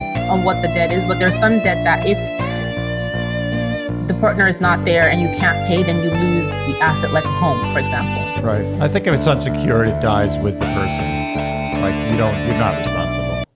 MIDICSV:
0, 0, Header, 1, 4, 480
1, 0, Start_track
1, 0, Tempo, 747198
1, 99, Time_signature, 6, 3, 24, 8
1, 8636, End_track
2, 0, Start_track
2, 0, Title_t, "Lead electric guitar"
2, 0, Program_c, 0, 29
2, 0, Note_on_c, 0, 79, 99
2, 97, Note_on_c, 0, 77, 111
2, 106, Note_off_c, 0, 79, 0
2, 438, Note_off_c, 0, 77, 0
2, 438, Note_on_c, 0, 76, 111
2, 576, Note_off_c, 0, 76, 0
2, 584, Note_on_c, 0, 77, 94
2, 822, Note_off_c, 0, 77, 0
2, 824, Note_on_c, 0, 76, 106
2, 1293, Note_off_c, 0, 76, 0
2, 1300, Note_on_c, 0, 76, 101
2, 1544, Note_off_c, 0, 76, 0
2, 1547, Note_on_c, 0, 74, 97
2, 2476, Note_off_c, 0, 74, 0
2, 3232, Note_on_c, 0, 79, 107
2, 3458, Note_off_c, 0, 79, 0
2, 3475, Note_on_c, 0, 77, 87
2, 3699, Note_off_c, 0, 77, 0
2, 3707, Note_on_c, 0, 74, 88
2, 3935, Note_off_c, 0, 74, 0
2, 3947, Note_on_c, 0, 69, 88
2, 4175, Note_off_c, 0, 69, 0
2, 4187, Note_on_c, 0, 68, 77
2, 4415, Note_off_c, 0, 68, 0
2, 4422, Note_on_c, 0, 67, 88
2, 4652, Note_off_c, 0, 67, 0
2, 4664, Note_on_c, 0, 65, 90
2, 4893, Note_off_c, 0, 65, 0
2, 4908, Note_on_c, 0, 62, 80
2, 5134, Note_off_c, 0, 62, 0
2, 5141, Note_on_c, 0, 62, 99
2, 5372, Note_off_c, 0, 62, 0
2, 6818, Note_on_c, 0, 76, 88
2, 6823, Note_on_c, 0, 79, 109
2, 7054, Note_off_c, 0, 79, 0
2, 7056, Note_off_c, 0, 76, 0
2, 7063, Note_on_c, 0, 76, 84
2, 7066, Note_on_c, 0, 79, 96
2, 7284, Note_off_c, 0, 76, 0
2, 7295, Note_off_c, 0, 79, 0
2, 7314, Note_on_c, 0, 76, 93
2, 7320, Note_on_c, 0, 79, 105
2, 7530, Note_off_c, 0, 76, 0
2, 7543, Note_off_c, 0, 79, 0
2, 7550, Note_on_c, 0, 69, 87
2, 7555, Note_on_c, 0, 74, 93
2, 7768, Note_off_c, 0, 69, 0
2, 7780, Note_off_c, 0, 74, 0
2, 7787, Note_on_c, 0, 69, 78
2, 7795, Note_on_c, 0, 74, 87
2, 8006, Note_off_c, 0, 69, 0
2, 8020, Note_off_c, 0, 74, 0
2, 8033, Note_on_c, 0, 69, 86
2, 8036, Note_on_c, 0, 74, 82
2, 8250, Note_off_c, 0, 69, 0
2, 8260, Note_off_c, 0, 74, 0
2, 8267, Note_on_c, 0, 74, 97
2, 8636, Note_off_c, 0, 74, 0
2, 8636, End_track
3, 0, Start_track
3, 0, Title_t, "Twelve-string acoustic guitar"
3, 0, Program_c, 1, 25
3, 0, Note_on_c, 1, 52, 68
3, 0, Note_on_c, 1, 55, 63
3, 0, Note_on_c, 1, 62, 70
3, 0, Note_on_c, 1, 64, 73
3, 96, Note_off_c, 1, 52, 0
3, 99, Note_off_c, 1, 55, 0
3, 100, Note_off_c, 1, 62, 0
3, 100, Note_on_c, 1, 46, 85
3, 102, Note_on_c, 1, 53, 92
3, 105, Note_off_c, 1, 64, 0
3, 105, Note_on_c, 1, 58, 94
3, 107, Note_on_c, 1, 62, 88
3, 111, Note_on_c, 1, 65, 87
3, 207, Note_off_c, 1, 65, 0
3, 214, Note_off_c, 1, 62, 0
3, 214, Note_on_c, 1, 65, 58
3, 219, Note_off_c, 1, 46, 0
3, 221, Note_off_c, 1, 53, 0
3, 222, Note_off_c, 1, 58, 0
3, 222, Note_on_c, 1, 62, 53
3, 232, Note_on_c, 1, 58, 51
3, 451, Note_off_c, 1, 65, 0
3, 459, Note_on_c, 1, 65, 58
3, 460, Note_off_c, 1, 62, 0
3, 465, Note_off_c, 1, 58, 0
3, 468, Note_on_c, 1, 62, 56
3, 475, Note_on_c, 1, 58, 47
3, 567, Note_on_c, 1, 53, 63
3, 569, Note_off_c, 1, 58, 0
3, 571, Note_off_c, 1, 62, 0
3, 577, Note_on_c, 1, 58, 57
3, 578, Note_off_c, 1, 65, 0
3, 579, Note_on_c, 1, 62, 68
3, 587, Note_on_c, 1, 65, 69
3, 802, Note_off_c, 1, 53, 0
3, 804, Note_off_c, 1, 58, 0
3, 804, Note_off_c, 1, 62, 0
3, 805, Note_on_c, 1, 46, 95
3, 810, Note_on_c, 1, 53, 89
3, 811, Note_off_c, 1, 65, 0
3, 812, Note_on_c, 1, 58, 83
3, 812, Note_on_c, 1, 62, 90
3, 819, Note_on_c, 1, 65, 100
3, 921, Note_off_c, 1, 65, 0
3, 928, Note_on_c, 1, 65, 59
3, 929, Note_off_c, 1, 62, 0
3, 931, Note_off_c, 1, 46, 0
3, 934, Note_off_c, 1, 53, 0
3, 935, Note_off_c, 1, 58, 0
3, 936, Note_on_c, 1, 62, 54
3, 947, Note_on_c, 1, 58, 44
3, 1159, Note_off_c, 1, 65, 0
3, 1167, Note_on_c, 1, 65, 64
3, 1170, Note_off_c, 1, 62, 0
3, 1177, Note_off_c, 1, 58, 0
3, 1178, Note_on_c, 1, 62, 51
3, 1184, Note_on_c, 1, 58, 52
3, 1283, Note_on_c, 1, 53, 60
3, 1285, Note_off_c, 1, 58, 0
3, 1290, Note_off_c, 1, 62, 0
3, 1292, Note_off_c, 1, 65, 0
3, 1293, Note_on_c, 1, 58, 72
3, 1298, Note_on_c, 1, 62, 68
3, 1302, Note_on_c, 1, 65, 65
3, 1522, Note_off_c, 1, 53, 0
3, 1527, Note_off_c, 1, 58, 0
3, 1527, Note_on_c, 1, 46, 79
3, 1529, Note_on_c, 1, 53, 91
3, 1532, Note_off_c, 1, 62, 0
3, 1532, Note_off_c, 1, 65, 0
3, 1535, Note_on_c, 1, 58, 84
3, 1540, Note_on_c, 1, 62, 92
3, 1540, Note_on_c, 1, 65, 98
3, 1649, Note_off_c, 1, 65, 0
3, 1652, Note_off_c, 1, 46, 0
3, 1653, Note_off_c, 1, 53, 0
3, 1656, Note_off_c, 1, 58, 0
3, 1657, Note_on_c, 1, 65, 55
3, 1658, Note_off_c, 1, 62, 0
3, 1666, Note_on_c, 1, 62, 53
3, 1674, Note_on_c, 1, 58, 46
3, 1892, Note_off_c, 1, 65, 0
3, 1900, Note_on_c, 1, 65, 62
3, 1901, Note_off_c, 1, 62, 0
3, 1906, Note_off_c, 1, 58, 0
3, 1911, Note_on_c, 1, 62, 50
3, 1920, Note_on_c, 1, 58, 51
3, 2018, Note_off_c, 1, 65, 0
3, 2021, Note_on_c, 1, 53, 60
3, 2022, Note_off_c, 1, 58, 0
3, 2024, Note_off_c, 1, 62, 0
3, 2029, Note_on_c, 1, 58, 62
3, 2036, Note_on_c, 1, 62, 70
3, 2041, Note_on_c, 1, 65, 64
3, 2256, Note_off_c, 1, 53, 0
3, 2259, Note_on_c, 1, 46, 106
3, 2260, Note_off_c, 1, 58, 0
3, 2263, Note_off_c, 1, 65, 0
3, 2263, Note_on_c, 1, 53, 99
3, 2266, Note_off_c, 1, 62, 0
3, 2267, Note_on_c, 1, 58, 107
3, 2271, Note_on_c, 1, 65, 116
3, 2274, Note_on_c, 1, 62, 96
3, 2375, Note_off_c, 1, 65, 0
3, 2378, Note_off_c, 1, 46, 0
3, 2380, Note_off_c, 1, 53, 0
3, 2382, Note_off_c, 1, 58, 0
3, 2383, Note_on_c, 1, 65, 60
3, 2385, Note_off_c, 1, 62, 0
3, 2394, Note_on_c, 1, 62, 58
3, 2404, Note_on_c, 1, 58, 55
3, 2620, Note_off_c, 1, 65, 0
3, 2625, Note_off_c, 1, 62, 0
3, 2630, Note_off_c, 1, 58, 0
3, 2630, Note_on_c, 1, 65, 63
3, 2638, Note_on_c, 1, 62, 55
3, 2647, Note_on_c, 1, 58, 57
3, 2739, Note_off_c, 1, 58, 0
3, 2739, Note_on_c, 1, 53, 66
3, 2743, Note_off_c, 1, 65, 0
3, 2747, Note_off_c, 1, 62, 0
3, 2747, Note_on_c, 1, 58, 70
3, 2753, Note_on_c, 1, 62, 76
3, 2758, Note_on_c, 1, 65, 76
3, 2975, Note_off_c, 1, 53, 0
3, 2978, Note_on_c, 1, 55, 87
3, 2981, Note_off_c, 1, 62, 0
3, 2982, Note_off_c, 1, 58, 0
3, 2984, Note_on_c, 1, 59, 98
3, 2987, Note_off_c, 1, 65, 0
3, 2988, Note_on_c, 1, 62, 100
3, 2989, Note_on_c, 1, 69, 98
3, 3092, Note_off_c, 1, 69, 0
3, 3097, Note_off_c, 1, 55, 0
3, 3100, Note_off_c, 1, 59, 0
3, 3100, Note_on_c, 1, 69, 54
3, 3101, Note_off_c, 1, 62, 0
3, 3109, Note_on_c, 1, 62, 49
3, 3118, Note_on_c, 1, 59, 48
3, 3338, Note_off_c, 1, 69, 0
3, 3343, Note_off_c, 1, 62, 0
3, 3345, Note_on_c, 1, 69, 67
3, 3347, Note_off_c, 1, 59, 0
3, 3352, Note_on_c, 1, 62, 51
3, 3362, Note_on_c, 1, 59, 51
3, 3454, Note_off_c, 1, 59, 0
3, 3456, Note_on_c, 1, 55, 63
3, 3461, Note_off_c, 1, 69, 0
3, 3462, Note_off_c, 1, 62, 0
3, 3462, Note_on_c, 1, 59, 67
3, 3470, Note_on_c, 1, 62, 68
3, 3475, Note_on_c, 1, 69, 70
3, 3686, Note_off_c, 1, 55, 0
3, 3690, Note_off_c, 1, 59, 0
3, 3694, Note_on_c, 1, 55, 89
3, 3696, Note_off_c, 1, 62, 0
3, 3698, Note_on_c, 1, 59, 91
3, 3700, Note_off_c, 1, 69, 0
3, 3704, Note_on_c, 1, 62, 99
3, 3707, Note_on_c, 1, 69, 94
3, 3802, Note_off_c, 1, 69, 0
3, 3810, Note_on_c, 1, 69, 60
3, 3813, Note_off_c, 1, 62, 0
3, 3815, Note_off_c, 1, 55, 0
3, 3817, Note_off_c, 1, 59, 0
3, 3821, Note_on_c, 1, 62, 46
3, 3827, Note_on_c, 1, 59, 45
3, 4041, Note_off_c, 1, 69, 0
3, 4048, Note_on_c, 1, 69, 62
3, 4052, Note_off_c, 1, 62, 0
3, 4059, Note_on_c, 1, 62, 58
3, 4062, Note_off_c, 1, 59, 0
3, 4069, Note_on_c, 1, 59, 47
3, 4164, Note_off_c, 1, 59, 0
3, 4171, Note_off_c, 1, 62, 0
3, 4172, Note_on_c, 1, 59, 69
3, 4173, Note_off_c, 1, 69, 0
3, 4179, Note_on_c, 1, 62, 68
3, 4403, Note_off_c, 1, 59, 0
3, 4407, Note_off_c, 1, 62, 0
3, 4409, Note_on_c, 1, 55, 84
3, 4411, Note_on_c, 1, 59, 88
3, 4415, Note_on_c, 1, 62, 95
3, 4419, Note_on_c, 1, 69, 90
3, 4517, Note_off_c, 1, 69, 0
3, 4524, Note_on_c, 1, 69, 59
3, 4526, Note_off_c, 1, 62, 0
3, 4533, Note_off_c, 1, 55, 0
3, 4534, Note_off_c, 1, 59, 0
3, 4534, Note_on_c, 1, 62, 53
3, 4545, Note_on_c, 1, 59, 46
3, 4754, Note_off_c, 1, 69, 0
3, 4762, Note_on_c, 1, 69, 54
3, 4767, Note_off_c, 1, 62, 0
3, 4775, Note_on_c, 1, 62, 53
3, 4777, Note_off_c, 1, 59, 0
3, 4785, Note_on_c, 1, 59, 47
3, 4884, Note_off_c, 1, 59, 0
3, 4886, Note_on_c, 1, 55, 59
3, 4889, Note_off_c, 1, 69, 0
3, 4892, Note_on_c, 1, 59, 70
3, 4893, Note_off_c, 1, 62, 0
3, 4901, Note_on_c, 1, 62, 71
3, 4907, Note_on_c, 1, 69, 67
3, 5118, Note_off_c, 1, 55, 0
3, 5122, Note_off_c, 1, 59, 0
3, 5126, Note_on_c, 1, 55, 91
3, 5128, Note_off_c, 1, 62, 0
3, 5129, Note_on_c, 1, 59, 92
3, 5133, Note_off_c, 1, 69, 0
3, 5135, Note_on_c, 1, 62, 100
3, 5141, Note_on_c, 1, 69, 97
3, 5233, Note_off_c, 1, 69, 0
3, 5241, Note_on_c, 1, 69, 51
3, 5242, Note_off_c, 1, 62, 0
3, 5249, Note_off_c, 1, 59, 0
3, 5250, Note_on_c, 1, 62, 52
3, 5251, Note_off_c, 1, 55, 0
3, 5257, Note_on_c, 1, 59, 42
3, 5470, Note_off_c, 1, 69, 0
3, 5478, Note_on_c, 1, 69, 76
3, 5483, Note_off_c, 1, 62, 0
3, 5491, Note_on_c, 1, 62, 59
3, 5494, Note_off_c, 1, 59, 0
3, 5502, Note_on_c, 1, 59, 57
3, 5607, Note_off_c, 1, 59, 0
3, 5608, Note_off_c, 1, 69, 0
3, 5609, Note_on_c, 1, 55, 70
3, 5614, Note_off_c, 1, 62, 0
3, 5615, Note_on_c, 1, 59, 75
3, 5624, Note_on_c, 1, 62, 76
3, 5627, Note_on_c, 1, 69, 84
3, 5847, Note_off_c, 1, 55, 0
3, 5849, Note_on_c, 1, 50, 91
3, 5850, Note_off_c, 1, 62, 0
3, 5852, Note_off_c, 1, 59, 0
3, 5854, Note_on_c, 1, 57, 88
3, 5858, Note_off_c, 1, 69, 0
3, 5858, Note_on_c, 1, 62, 104
3, 5861, Note_on_c, 1, 64, 114
3, 5961, Note_off_c, 1, 64, 0
3, 5969, Note_on_c, 1, 64, 72
3, 5970, Note_off_c, 1, 62, 0
3, 5973, Note_off_c, 1, 50, 0
3, 5976, Note_off_c, 1, 57, 0
3, 5977, Note_on_c, 1, 62, 54
3, 5986, Note_on_c, 1, 57, 58
3, 6198, Note_off_c, 1, 64, 0
3, 6206, Note_on_c, 1, 64, 64
3, 6209, Note_off_c, 1, 62, 0
3, 6216, Note_off_c, 1, 57, 0
3, 6217, Note_on_c, 1, 62, 57
3, 6223, Note_on_c, 1, 57, 59
3, 6324, Note_on_c, 1, 50, 74
3, 6327, Note_off_c, 1, 57, 0
3, 6332, Note_off_c, 1, 62, 0
3, 6332, Note_off_c, 1, 64, 0
3, 6334, Note_on_c, 1, 57, 78
3, 6339, Note_on_c, 1, 62, 70
3, 6342, Note_on_c, 1, 64, 81
3, 6562, Note_off_c, 1, 50, 0
3, 6568, Note_off_c, 1, 57, 0
3, 6570, Note_on_c, 1, 50, 96
3, 6571, Note_off_c, 1, 62, 0
3, 6576, Note_off_c, 1, 64, 0
3, 6576, Note_on_c, 1, 57, 100
3, 6579, Note_on_c, 1, 62, 103
3, 6584, Note_on_c, 1, 64, 107
3, 6677, Note_off_c, 1, 64, 0
3, 6685, Note_on_c, 1, 64, 58
3, 6687, Note_off_c, 1, 62, 0
3, 6693, Note_off_c, 1, 57, 0
3, 6694, Note_off_c, 1, 50, 0
3, 6695, Note_on_c, 1, 62, 54
3, 6701, Note_on_c, 1, 57, 50
3, 6911, Note_off_c, 1, 64, 0
3, 6917, Note_off_c, 1, 62, 0
3, 6919, Note_on_c, 1, 64, 67
3, 6925, Note_on_c, 1, 62, 51
3, 6926, Note_off_c, 1, 57, 0
3, 6934, Note_on_c, 1, 57, 48
3, 7042, Note_on_c, 1, 50, 67
3, 7046, Note_off_c, 1, 57, 0
3, 7049, Note_off_c, 1, 62, 0
3, 7049, Note_off_c, 1, 64, 0
3, 7054, Note_on_c, 1, 57, 66
3, 7057, Note_on_c, 1, 62, 70
3, 7065, Note_on_c, 1, 64, 72
3, 7271, Note_off_c, 1, 50, 0
3, 7278, Note_off_c, 1, 57, 0
3, 7278, Note_on_c, 1, 50, 89
3, 7283, Note_off_c, 1, 62, 0
3, 7286, Note_off_c, 1, 64, 0
3, 7286, Note_on_c, 1, 57, 95
3, 7291, Note_on_c, 1, 62, 89
3, 7294, Note_on_c, 1, 64, 94
3, 7392, Note_off_c, 1, 64, 0
3, 7399, Note_off_c, 1, 62, 0
3, 7400, Note_on_c, 1, 64, 52
3, 7407, Note_on_c, 1, 62, 53
3, 7408, Note_off_c, 1, 50, 0
3, 7409, Note_off_c, 1, 57, 0
3, 7416, Note_on_c, 1, 57, 53
3, 7631, Note_off_c, 1, 64, 0
3, 7639, Note_on_c, 1, 64, 58
3, 7643, Note_off_c, 1, 62, 0
3, 7649, Note_off_c, 1, 57, 0
3, 7651, Note_on_c, 1, 62, 55
3, 7657, Note_on_c, 1, 57, 47
3, 7757, Note_on_c, 1, 50, 64
3, 7759, Note_off_c, 1, 57, 0
3, 7764, Note_off_c, 1, 62, 0
3, 7766, Note_on_c, 1, 57, 73
3, 7769, Note_off_c, 1, 64, 0
3, 7772, Note_on_c, 1, 62, 70
3, 7776, Note_on_c, 1, 64, 70
3, 7992, Note_off_c, 1, 50, 0
3, 7998, Note_off_c, 1, 57, 0
3, 8000, Note_on_c, 1, 50, 90
3, 8002, Note_off_c, 1, 62, 0
3, 8005, Note_off_c, 1, 64, 0
3, 8006, Note_on_c, 1, 57, 92
3, 8010, Note_on_c, 1, 62, 98
3, 8012, Note_on_c, 1, 64, 91
3, 8114, Note_off_c, 1, 64, 0
3, 8121, Note_on_c, 1, 64, 57
3, 8122, Note_off_c, 1, 62, 0
3, 8129, Note_off_c, 1, 50, 0
3, 8130, Note_on_c, 1, 62, 53
3, 8132, Note_off_c, 1, 57, 0
3, 8140, Note_on_c, 1, 57, 45
3, 8365, Note_off_c, 1, 64, 0
3, 8373, Note_on_c, 1, 64, 58
3, 8374, Note_off_c, 1, 62, 0
3, 8380, Note_off_c, 1, 57, 0
3, 8381, Note_on_c, 1, 62, 57
3, 8388, Note_on_c, 1, 57, 51
3, 8486, Note_on_c, 1, 50, 67
3, 8488, Note_off_c, 1, 57, 0
3, 8495, Note_off_c, 1, 62, 0
3, 8496, Note_off_c, 1, 64, 0
3, 8496, Note_on_c, 1, 57, 64
3, 8503, Note_on_c, 1, 62, 64
3, 8508, Note_on_c, 1, 64, 67
3, 8636, Note_off_c, 1, 50, 0
3, 8636, Note_off_c, 1, 57, 0
3, 8636, Note_off_c, 1, 62, 0
3, 8636, Note_off_c, 1, 64, 0
3, 8636, End_track
4, 0, Start_track
4, 0, Title_t, "Picked electric bass"
4, 0, Program_c, 2, 34
4, 98, Note_on_c, 2, 34, 92
4, 290, Note_off_c, 2, 34, 0
4, 338, Note_on_c, 2, 34, 91
4, 530, Note_off_c, 2, 34, 0
4, 575, Note_on_c, 2, 34, 97
4, 959, Note_off_c, 2, 34, 0
4, 1054, Note_on_c, 2, 34, 95
4, 1439, Note_off_c, 2, 34, 0
4, 1536, Note_on_c, 2, 34, 97
4, 1728, Note_off_c, 2, 34, 0
4, 1778, Note_on_c, 2, 34, 86
4, 1969, Note_off_c, 2, 34, 0
4, 2015, Note_on_c, 2, 34, 95
4, 2399, Note_off_c, 2, 34, 0
4, 2496, Note_on_c, 2, 34, 85
4, 2880, Note_off_c, 2, 34, 0
4, 2977, Note_on_c, 2, 31, 101
4, 3169, Note_off_c, 2, 31, 0
4, 3212, Note_on_c, 2, 31, 90
4, 3405, Note_off_c, 2, 31, 0
4, 3451, Note_on_c, 2, 31, 90
4, 3837, Note_off_c, 2, 31, 0
4, 3930, Note_on_c, 2, 31, 97
4, 4316, Note_off_c, 2, 31, 0
4, 4411, Note_on_c, 2, 31, 95
4, 4605, Note_off_c, 2, 31, 0
4, 4653, Note_on_c, 2, 31, 89
4, 4846, Note_off_c, 2, 31, 0
4, 4895, Note_on_c, 2, 31, 95
4, 5279, Note_off_c, 2, 31, 0
4, 5370, Note_on_c, 2, 31, 93
4, 5756, Note_off_c, 2, 31, 0
4, 5856, Note_on_c, 2, 38, 99
4, 6048, Note_off_c, 2, 38, 0
4, 6095, Note_on_c, 2, 38, 87
4, 6288, Note_off_c, 2, 38, 0
4, 6331, Note_on_c, 2, 38, 104
4, 6717, Note_off_c, 2, 38, 0
4, 6815, Note_on_c, 2, 38, 104
4, 7200, Note_off_c, 2, 38, 0
4, 7293, Note_on_c, 2, 38, 89
4, 7487, Note_off_c, 2, 38, 0
4, 7531, Note_on_c, 2, 38, 93
4, 7726, Note_off_c, 2, 38, 0
4, 7770, Note_on_c, 2, 38, 95
4, 8157, Note_off_c, 2, 38, 0
4, 8257, Note_on_c, 2, 35, 94
4, 8636, Note_off_c, 2, 35, 0
4, 8636, End_track
0, 0, End_of_file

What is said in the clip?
on what the debt is. But there's some debt that if the partner is not there and you can't pay, then you lose the asset like a home, for example. Right. I think if it's unsecured, it dies with the person. Like you don't, you're not responsible.